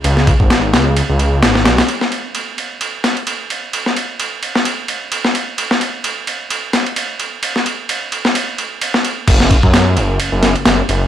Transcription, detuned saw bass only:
X:1
M:4/4
L:1/16
Q:"Swing 16ths" 1/4=130
K:C#phr
V:1 name="Detuned saw bass" clef=bass
C,,2 z G,,,3 C,,2 z C,,3 G,,,2 B,,, z | z16 | z16 | z16 |
z16 | F,,,2 z F,,3 F,,,2 F,,, F,,,2 F,,, F,,, z F,,, z |]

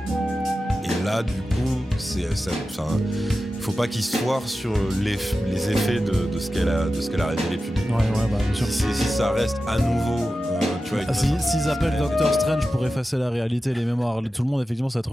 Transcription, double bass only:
X:1
M:4/4
L:1/16
Q:"Swing 16ths" 1/4=74
K:Ebm
V:1 name="Double bass" clef=bass
E,,2 z4 D,, D,,3 D,,2 z2 A,,,2- | A,,,2 z4 C,, C,,3 B,,,2 A,,,2 =B,,,2 | D,,2 z4 C,, C,, C,, D,, z D,, C,, z D,, E,, | E,,2 z4 D,, D,,3 D,,4 E,, E,, |]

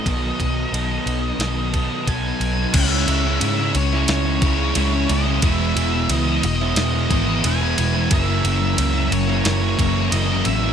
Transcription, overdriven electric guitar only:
X:1
M:4/4
L:1/16
Q:1/4=90
K:C#m
V:1 name="Overdriven electric guitar"
[B,,D,F,B,DA]4 [F,B,DA]4 [B,,D,F,B,DA]2 [F,B,DA]2 [F,B,DA]4 | [C,G,CE] [G,CE] [C,G,CE]2 [C,G,CE] [G,CE]2 [G,CE]2 [G,CE] [C,G,CE]2 [C,G,CE] [G,CE]2 [G,CE] | [E,G,B,E] [G,B,E] [E,G,B,E]2 [E,G,B,E] [G,B,E]2 [G,B,E]2 [G,B,E] [E,G,B,E]2 [E,G,B,E] [G,B,E]2 [G,B,E] | [F,,C,E,^A,E] [E,A,E] [C,E,A,E]2 [F,,C,E,A,E] [E,A,E]2 [E,A,E]2 [E,A,E] [C,E,A,E]2 [F,,C,E,A,E] [E,A,E]2 [E,A,E] |]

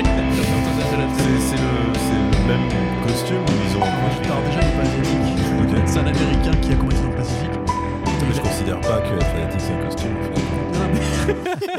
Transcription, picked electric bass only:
X:1
M:6/8
L:1/8
Q:3/8=52
K:Em
V:1 name="Picked electric bass" clef=bass
C,, C,, C,, C,, C,, C,, | B,,, B,,, B,, B,,, B,,, B,,, | C,, C,, C,, C,, C,, C,, | E,,, E,,, E,,, D,, E,,, E,,, |
E,,, E,,, E,,, E,,, D,,2 |]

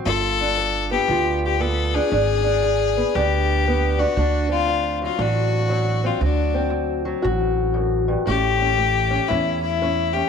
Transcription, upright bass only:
X:1
M:4/4
L:1/8
Q:"Swing" 1/4=117
K:Dmix
V:1 name="Upright bass" clef=bass
G,,,4 D,,4 | ^G,,,4 D,,4 | D,,4 A,,,4 | D,,4 A,,,4 |
A,,,4 E,,4 |]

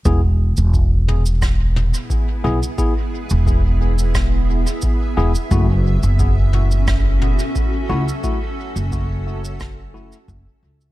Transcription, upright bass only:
X:1
M:4/4
L:1/16
Q:"Swing 16ths" 1/4=88
K:Emix
V:1 name="Upright bass" clef=bass
E,,,3 E,,,8 z3 B,,, z | z3 E,,,8 z3 E,,, z | F,,,3 F,,,8 z3 C,, z | z3 F,,,8 z F,,, z C,,2 |]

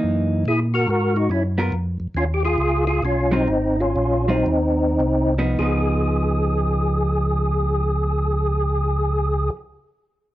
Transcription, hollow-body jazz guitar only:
X:1
M:4/4
L:1/8
Q:"Swing" 1/4=116
K:Dbmix
V:1 name="Hollow-body jazz guitar"
[_F,B,E]2 z4 z [C=FB] | z6 z [G,=CF] | z3 [G,=CF] z3 [F,_CE] | [F,CE]8- |
[F,CE]8 |]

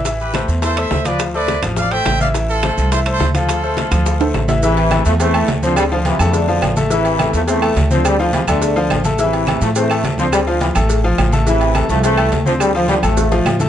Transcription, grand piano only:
X:1
M:4/4
L:1/8
Q:1/4=211
K:Am
V:1 name="Grand piano"
[E,Ee]2 [A,Ac]2 [E,Ee] [A,Ac]2 [F,Ff]- | [F,Ff] [A,Ac]2 [F,Ff]2 [A,Ac]2 [E,Ee] | [E,Ee]2 [A,Ac]2 [E,Ee] [A,Ac]2 [F,Ff]- | [F,Ff] [A,Ac]2 [F,Ff]2 [A,Ac]2 [E,Ee] |
[E,Ee]2 [A,Aa]2 [Ccc'] [A,Aa]2 [Ccc']- | [Ccc'] [F,Ff]2 [A,Aa]2 [F,Ff]2 [A,Aa] | [E,Ee]2 [A,Aa]2 [Ccc'] [A,Aa]2 [Ccc']- | [Ccc'] [F,Ff]2 [A,Aa]2 [F,Ff]2 [A,Aa] |
[E,Ee]2 [A,Aa]2 [Ccc'] [A,Aa]2 [Ccc']- | [Ccc'] [F,Ff]2 [A,Aa]2 [F,Ff]2 [A,Aa] | [E,Ee]2 [A,Aa]2 [Ccc'] [A,Aa]2 [Ccc']- | [Ccc'] [F,Ff]2 [A,Aa]2 [F,Ff]2 [A,Aa] |]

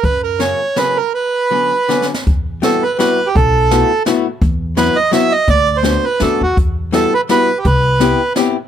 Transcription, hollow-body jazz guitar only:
X:1
M:3/4
L:1/8
Q:"Swing" 1/4=166
K:Bm
V:1 name="Hollow-body jazz guitar"
z2 [C,F,^A,C] z [C,F,A,C] z | z2 [D,F,B,C] z [D,F,B,C] z | [K:Em] z2 [G,B,EF] z [G,B,EF] z | z2 [A,B,EF] z [A,B,EF] z |
z2 [F,B,EF] z [F,B,EF] z | z2 [A,B,DF] z [A,B,DF] z | z2 [G,B,EF] z [G,B,EF] z | z2 [B,CEG] z [B,CEG] z |]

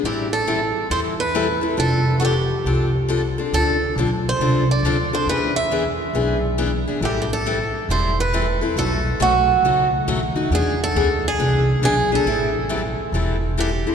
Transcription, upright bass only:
X:1
M:4/4
L:1/8
Q:"Swing" 1/4=137
K:Am
V:1 name="Upright bass" clef=bass
A,,,4 E,,4 | F,,,4 C,,4 | D,,2 B,,,2 C,,2 D,,2 | E,,4 B,,,4 |
A,,,4 E,,,4 | B,,,2 B,,,2 ^C,,2 ^D,,2 | E,,2 D,,2 C,,2 B,,,2 | A,,,4 E,,,4 |]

